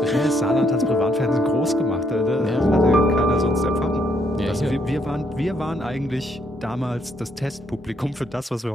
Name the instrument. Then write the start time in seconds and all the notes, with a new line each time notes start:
grand piano
Already playing: D2 A3 D4 E4 F#5 C#6 F#6
0.14 D4
0.50 E4
0.89 A3
1.28 D4
1.68 E4
2.14 A3
2.57 D1 D4
2.65 A1
2.71 F#3
2.77 A3
2.83 B3
2.89 D4
2.94 D6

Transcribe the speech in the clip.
Ja, Saarland hat das Privatfernsehen groß gemacht. Da, ja. hatte keiner sonst empfangen. Ja, also wir, wir, waren, wir waren eigentlich damals das Testpublikum für das, was wir